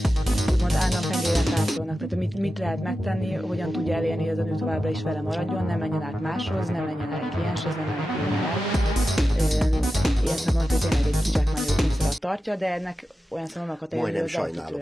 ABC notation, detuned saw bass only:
X:1
M:4/4
L:1/16
Q:1/4=138
K:G#m
V:1 name="Detuned saw bass" clef=bass
z2 G,,, z B,,, G,,, G,,, G,,, z4 B,,, z G,, z | z16 | z16 | z16 |
z16 | z2 G,,, z B,,, G,,, G,,, G,,, z B,,, z G,,, z G,,, z2 | z2 G,,, z B,,, G,,, G,,, G,,, z3 F,,, z2 G,,, z |]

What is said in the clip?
úgymond állandóan pengéren táncolnak, tehát mit, mit lehet megtenni, hogyan tudja elérni, hogy az a nő továbbra is vele maradjon, nem menjen át máshoz, nem menjen el egy klienshez, nem meneküljön uh-huh. el, Ilyen szempontból hogy tényleg egy kizsákmányoló kényszer tartja, de ennek olyan szempontból a Majdnem sajnálom